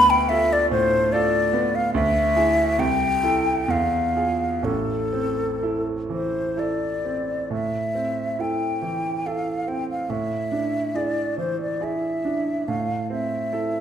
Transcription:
Already playing: D2 B3 B5
0.10 G5
0.29 F4 A4 E5
0.53 D5
0.71 A2 C5
1.12 F4 A4 D5
1.53 B3
1.75 F5
1.94 D2 E5
2.36 E4 G#4
2.78 C2 G5
3.23 E4 A4
3.68 E2 F5
4.16 F4 G#4
4.62 A1 A2 A4
5.13 C4
5.63 E4 A4
6.10 E3 C5
6.57 E4 A4 D5
7.05 C4
7.50 A2 E5
7.95 C4
8.39 E4 A4 G5
8.82 E3
9.26 E4 A4 F5
9.67 C4 G5
9.90 F5
10.10 A2 E5
10.52 D4
10.94 E4 G#4 D5
11.38 E3 C5
11.62 D5
11.81 E4 G#4 E5
12.25 D4
12.68 A2 F5
13.10 C4 E5
13.52 E4 A4

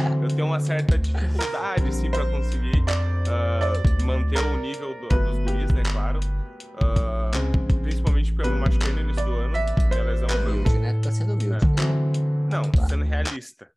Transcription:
Already playing: D3 E3 F#3 C4 F#4
0.30 closed hi-hat
0.67 closed hi-hat
0.79 closed hi-hat
0.89 D2, kick, closed hi-hat
1.04 closed hi-hat
1.39 A#4, clap, closed hi-hat
1.77 A#1 D3 G3 C4, kick, closed hi-hat
2.13 C5, closed hi-hat
2.52 closed hi-hat
2.73 F2, kick
2.87 D5, clap, closed hi-hat
3.25 closed hi-hat
3.61 D5, closed hi-hat
3.75 closed hi-hat
3.85 D2, kick, closed hi-hat
4.00 closed hi-hat
4.35 C2 A#4, clap, closed hi-hat
4.74 closed hi-hat
5.10 G1 F#3 A3 B3 B4, kick, closed hi-hat
5.47 G4, closed hi-hat
5.70 G1, kick
5.85 clap, closed hi-hat
6.22 closed hi-hat
6.60 closed hi-hat
6.81 G1, kick
6.96 A#1, kick, closed hi-hat
7.33 C#2 C#3 G#3 C4, clap, closed hi-hat
7.54 A#1, kick
7.70 A#1, kick, closed hi-hat
7.91 closed hi-hat
8.07 A1, kick, closed hi-hat
8.43 C3 G3 B3 B4, closed hi-hat
8.66 A1, kick
8.81 clap, closed hi-hat
9.17 D5, closed hi-hat
9.54 E5, closed hi-hat
9.68 closed hi-hat
9.77 A1, kick, closed hi-hat
9.91 C5, closed hi-hat
10.28 B4, clap, closed hi-hat
10.65 A2 A4, kick, closed hi-hat
11.03 closed hi-hat
11.40 closed hi-hat
11.62 D3, kick
11.77 E3 F#3 C4, clap, closed hi-hat
12.14 closed hi-hat
12.51 closed hi-hat
12.64 closed hi-hat
12.74 D2, kick, closed hi-hat
12.89 closed hi-hat
13.25 clap, closed hi-hat

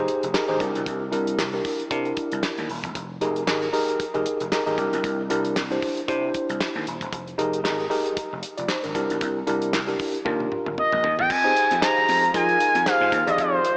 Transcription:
Already playing: D#4 G4 G#4 C5
0.08 closed hi-hat
0.23 F1, closed hi-hat
0.34 D#4 G4 G#4 A#4, snare, clap
0.48 G#1 D#4 G4 G#4 C5
0.60 C2 D4 E4 G4 A#4, kick, closed hi-hat
0.75 B1, closed hi-hat
0.86 C2, kick, closed hi-hat
1.12 C2 D4 E4 G4 A#4, closed hi-hat
1.27 closed hi-hat
1.39 C2, snare, clap
1.53 D4 E4 G4 A#4
1.65 kick, open hi-hat
1.80 closed hi-hat
1.91 C3 D4 E4 G4 A#4, kick, closed hi-hat
2.05 closed hi-hat
2.17 kick, closed hi-hat
2.32 C2, closed hi-hat
2.43 snare, clap
2.58 D#2, closed hi-hat
2.69 D#1, open hi-hat
2.84 E1, kick, closed hi-hat
2.95 F1, kick, closed hi-hat
3.21 F1 D#4 G4 G#4 A#4, closed hi-hat
3.36 closed hi-hat
3.47 G#1 D#4 G4 G#4 A#4, snare, clap
3.63 closed hi-hat
3.73 D#4 G4 G#4 A#4, open hi-hat
3.88 closed hi-hat
4.00 kick, closed hi-hat
4.14 F1 D#4 G4 G#4 A#4, closed hi-hat
4.26 closed hi-hat
4.40 F1, closed hi-hat
4.52 D#4 G4 G#4 A#4, snare, clap
4.66 G#1 D#4 G4 G#4 A#4, closed hi-hat
4.78 C2 D4 E4 G4 A#4, kick, closed hi-hat
4.93 B1, closed hi-hat
5.04 C2, kick, closed hi-hat
5.30 C2 D4 E4 G4 A#4, closed hi-hat
5.45 closed hi-hat
5.56 C2, snare, clap
5.71 D4 E4 G4 C5, closed hi-hat
5.82 kick, open hi-hat
5.97 closed hi-hat
6.08 C3 D4 E4 G4 C5, kick, closed hi-hat
6.34 kick, closed hi-hat
6.49 C2, closed hi-hat
6.60 snare, clap
6.76 D#2
6.87 D#1, closed hi-hat
7.01 E1, kick, closed hi-hat
7.13 F1, kick, closed hi-hat
7.27 closed hi-hat
7.38 F1 D#4 G4 G#4 A#4, closed hi-hat
7.53 closed hi-hat
7.64 G#1 D#4 G4 G#4 A#4, snare, clap
7.90 D#4 G4 G#4 A#4, open hi-hat
8.06 closed hi-hat
8.17 kick, closed hi-hat
8.33 F1
8.43 closed hi-hat
8.57 F1 F4 D5, closed hi-hat
8.68 D#4 C5, snare, clap
8.83 G#1 D4 A#4, closed hi-hat
8.95 C2 D4 E4 G4 A#4, kick, closed hi-hat
9.10 B1, closed hi-hat
9.21 C2, kick, closed hi-hat
9.47 C2 D4 E4 G4 A#4, closed hi-hat
9.62 closed hi-hat
9.73 C2, snare, clap
9.87 D4 E4 G4 A#4, closed hi-hat
9.99 kick, open hi-hat
10.14 closed hi-hat
10.25 D#2 D4 F4 G4 A#4, kick, high tom
10.40 high tom
10.52 mid tom
10.66 G1, mid tom
10.78 D#5, mid tom
10.92 A#1, mid tom
11.04 D#2, floor tom
11.19 E2 G5, floor tom
11.30 F2 D#3 F3 G#3 F4 G#5, kick, crash
11.44 D#4 G4 G#4 C5
11.56 closed hi-hat
11.71 F2, closed hi-hat
11.82 D#4 G4 G#4 C5 A#5, snare, clap
12.08 F2, open hi-hat
12.23 closed hi-hat
12.34 F3 D#4 F4 G#4 A#4 G#5, kick, closed hi-hat
12.49 closed hi-hat
12.60 closed hi-hat
12.75 F2, closed hi-hat
12.86 D#4 G4 G#4 C5 F5, snare, clap
13.01 G#2
13.12 D#2, kick, closed hi-hat
13.27 E2 D#4 G4 G#4 D5 D#5, closed hi-hat
13.38 F2 C5, kick, closed hi-hat
13.64 closed hi-hat

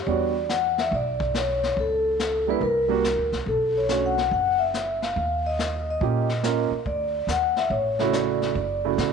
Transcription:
0.03 C#5 D5, brush sweep
0.07 E2 G3 B3 D4 F#4, kick
0.49 F#5, snare, hi-hat pedal
0.78 E5, snare
0.91 B1 D5, brush sweep, kick
1.20 kick
1.34 C#5, snare, hi-hat pedal
1.63 snare
1.77 C#2 A4, brush sweep, kick
2.19 snare, hi-hat pedal
2.47 G3 A#3 D4 E4 B4
2.61 C2 A#4, brush sweep, kick
2.88 G3 A#3 D4 F#4
3.04 snare, hi-hat pedal
3.18 D2
3.32 C2, snare
3.46 B1 A4, brush sweep, kick
3.77 C#5
3.88 A3 C#4 D4 F#4, snare, hi-hat pedal
4.06 F#5
4.18 snare
4.31 F#1 F#5, brush sweep, kick
4.59 E5
4.74 snare, hi-hat pedal
5.02 F5, snare
5.16 D#2, brush sweep, kick
5.46 D#5
5.59 snare, hi-hat pedal
5.90 D#5
6.01 A#2 A#3 C#4 F4 G4, brush sweep, kick
6.29 snare
6.43 A#3 C#4 F4 A#4, snare, hi-hat pedal
6.71 muted upright bass stroke
6.86 D2 D5, brush sweep, kick
7.27 D#2 F#5, snare, hi-hat pedal
7.56 E5, snare
7.70 A1 C#5, brush sweep, kick
7.99 C#3 A3 E4 F#4, snare
8.13 D5, snare, hi-hat pedal
8.42 snare
8.55 F#1 D5, brush sweep, kick
8.85 C#3 A3 E4 F#4
8.98 A2, snare, hi-hat pedal

